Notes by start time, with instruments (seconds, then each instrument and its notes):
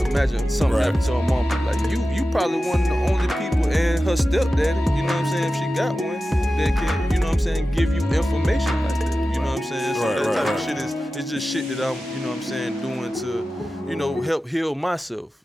Already playing: 808-style bass F#1, string section F#3 G#3 C#4, flute F#5
0.05 clean electric guitar G#4, cross-stick, closed hi-hat
0.11 closed hi-hat
0.16 808-style bass F#1, kick, closed hi-hat
0.39 clean electric guitar G#4, closed hi-hat
0.61 808-style bass C#2, string section C#3 B3 E4, clean electric guitar C#4, kick, closed hi-hat
0.84 808-style bass G#2, flute A#5, closed hi-hat
0.95 808-style bass C#2, kick
1.06 clean electric guitar E4, closed hi-hat
1.17 808-style bass E2
1.28 808-style bass C#2, kick, closed hi-hat
1.51 clean electric guitar D#4, clap, closed hi-hat
1.73 clean electric guitar E4, closed hi-hat
1.79 closed hi-hat
1.84 cross-stick, closed hi-hat
1.90 closed hi-hat
1.96 closed hi-hat
2.18 closed hi-hat
2.40 string section D#3 C#4, clean electric guitar F#4, flute G#5, closed hi-hat
2.63 open hi-hat
2.74 808-style bass B1, kick
2.85 clean electric guitar F#4, closed hi-hat
2.96 808-style bass C#2
3.07 808-style bass B1, kick, closed hi-hat
3.19 clap
3.30 clean electric guitar E4, flute F#5, clap, closed hi-hat
3.52 808-style bass B1, clean electric guitar D#4, kick, closed hi-hat
3.63 closed hi-hat
3.75 808-style bass B1, kick, closed hi-hat
3.97 808-style bass D#2, closed hi-hat
4.08 808-style bass B1
4.19 808-style bass C#2, string section C#3 G#3 E4, clean electric guitar C#4, kick, closed hi-hat
4.42 flute A#5, closed hi-hat
4.53 808-style bass C#2, kick
4.64 clean electric guitar E4, closed hi-hat
4.87 808-style bass C#3, kick, closed hi-hat
5.09 clean electric guitar D#4, clap, closed hi-hat
5.31 clean electric guitar E4, closed hi-hat
5.37 closed hi-hat
5.43 cross-stick, closed hi-hat
5.48 closed hi-hat
5.54 closed hi-hat
5.76 closed hi-hat
5.99 string section F#3 C#4, clean electric guitar F#4, flute G#5, closed hi-hat
6.21 open hi-hat
6.32 808-style bass C#2, kick
6.43 clean electric guitar G#4, closed hi-hat
6.66 808-style bass F#1, kick, closed hi-hat
6.77 clap
6.88 808-style bass F#2, clap, closed hi-hat
6.99 808-style bass F#1, clean electric guitar F#4
7.10 808-style bass F#1, flute F#5, kick, closed hi-hat
7.16 closed hi-hat
7.22 clean electric guitar G#4, cross-stick, closed hi-hat
7.27 closed hi-hat
7.33 808-style bass F#1, kick, closed hi-hat
7.55 clean electric guitar G#4, closed hi-hat
7.78 808-style bass C#2, string section C#3 B3 E4, clean electric guitar C#4, kick, closed hi-hat
8.00 808-style bass G#2, flute A#5, closed hi-hat
8.11 808-style bass C#2, kick
8.22 clean electric guitar E4, closed hi-hat
8.34 808-style bass E2
8.45 808-style bass C#2, kick, closed hi-hat
8.67 clean electric guitar D#4, clap, closed hi-hat
8.89 clean electric guitar E4, closed hi-hat
8.95 closed hi-hat
9.01 cross-stick, closed hi-hat
9.06 closed hi-hat
9.12 closed hi-hat
9.34 closed hi-hat
9.57 string section D#3 B3 C#4, clean electric guitar F#4, flute G#5, closed hi-hat
9.79 open hi-hat
10.01 clean electric guitar F#4, closed hi-hat
10.24 closed hi-hat
10.35 clap
10.46 clean electric guitar E4, flute F#5, clap, closed hi-hat
10.69 clean electric guitar D#4, closed hi-hat
10.80 closed hi-hat
10.91 closed hi-hat
11.13 closed hi-hat
11.36 string section C#3 G#3 B3 E4, clean electric guitar C#4, downlifter
11.81 clean electric guitar E4
12.25 clean electric guitar D#4
12.48 clean electric guitar E4
13.15 string section F#2 F#3 C#4, clean electric guitar F#4
13.60 clean electric guitar G#4
14.16 clean electric guitar F#4